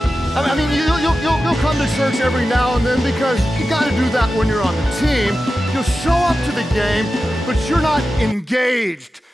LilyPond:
<<
  \new Staff \with { instrumentName = "Lead electric guitar" } { \time 4/4 \key a \major \tempo 4 = 144 e''8. fis''8. gis''2 b''8 | a''8 cis'''4 b''8 a''8 r4 b''8 | a''8 cis'''4 b''8 a''8 r4 fis''8~ | fis''8 e''4 a''4 gis''4 a''8~ |
a''2. r4 | }
  \new Staff \with { instrumentName = "Overdriven electric guitar" } { \time 4/4 \key a \major <e b e' gis'>8 <e b e' gis'>8 <e b e' gis'>8 <e b e' gis'>8 <e b e' gis'>8 <e b e' gis'>8 <e b e' gis'>8 <e a cis' a'>8 | <e a cis' a'>8 <e a cis' a'>8 <e a cis' a'>8 <e a cis' a'>8 <e a cis' a'>8 <e a cis' a'>8 <e a cis' a'>8 <e a cis' a'>8 | <e a cis' a'>8 <e a cis' a'>8 <e a cis' a'>8 <e a cis' a'>8 <e a cis' a'>8 <e a cis' a'>8 <e a cis' a'>8 <e a cis' a'>8 | <b d' fis'>8 <b d' fis'>8 <b d' fis'>8 <b d' fis'>8 <b d' fis'>8 <b d' fis'>8 <b d' fis'>8 <b d' fis'>8 |
<e a cis' a'>8 <e a cis' a'>8 <e a cis' a'>8 <e a cis' a'>8 <e a cis' a'>8 <e a cis' a'>8 <e a cis' a'>8 <e a cis' a'>8 | }
  \new Staff \with { instrumentName = "Picked electric bass" } { \clef bass \time 4/4 \key a \major e,,8 e,8 r16 b,,8 r8. e,,16 r16 gis,,16 r16 a,,8~ | a,,8 a,8 r16 e,8 r8. a,,16 r16 e,8 r8 | a,,8 a,8 r16 e,8 r8. a,,16 r16 e,8 r8 | b,,8 b,8 r16 fis,8 r8. b,,16 r16 b,,8 r8 |
a,,8 a,8 r16 e,8 r8. a,,16 r16 b,,8 a,,8 | }
  \new DrumStaff \with { instrumentName = "Drums" } \drummode { \time 4/4 <hho bd>8 hho8 <hho sn>16 sn16 hho8 <hho bd>8 <hho bd sn>8 bd16 toml16 sn16 bd16 | cymc8 hho8 <hho sn>16 sn16 hho8 <hho bd>8 <hho bd>8 <hho sn>8 hho8 | <hho bd>8 hho8 <hho sn>8 hho8 <hho bd>8 <hho bd>8 <hho sn>8 <hho bd>8 | <hho bd>8 hho8 <hho sn>8 hho8 <hho bd>8 <hho bd>8 <hho sn>8 hho8 |
<hho bd>8 hho8 <hho sn>8 hho8 <hho bd>8 <hho bd sn>8 <hho sn>8 <hho bd>8 | }
>>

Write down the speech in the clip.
I mean, you, you'll, you'll, you'll come to church every now and then because you got to do that when you're on the team. You'll show up to the game, but you're not engaged.